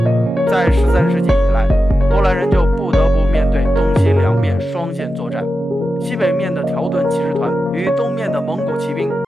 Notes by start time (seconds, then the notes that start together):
Already playing: A#2 C#3 F3 A#3 C#4 C#5
0.05 A#3 D#5
0.26 C#4
0.37 C#5
0.47 A#4 C#5
0.67 A#1 C#3
0.77 G#4
0.88 F3 A#4
0.98 F3
1.08 A#3
1.29 F#1 C#3 C#5
1.49 F#3
1.70 F#1 A#3 D#5
1.90 F#1 C#4
2.01 C#5
2.10 A#4 C#5
2.32 C#3
2.42 G#4
2.52 F#1 F#3 A#4
2.73 A#3
2.93 F#1 C#3 C#5
3.14 F#3
3.34 A#3 D#5
3.55 C#4
3.65 C#5
3.75 A#4 C#5
3.96 F#2 C#3
4.06 G#4
4.16 F#3 A#4
4.27 A#2
4.37 A#3
4.42 F#2
4.58 C#3 C#5
4.79 F3
4.99 A#3 D#5
5.19 C#4
5.30 C#5
5.40 A#4 C#5
5.61 C#3
5.71 G#4
5.81 F3 A#4
6.02 A#3
6.22 C#3 C#5
6.43 F3
6.63 A#3 D#5
6.84 C#4
6.94 C#5
7.04 A#4 C#5
7.25 C#3
7.35 G#4
7.45 F3 A#4
7.66 A#3
7.86 C#3 C#5
8.07 F#3
8.27 A#3 D#5
8.48 C#4
8.58 C#5
8.68 A#4 C#5
8.89 C#3
9.00 G#4
9.10 F#3 A#4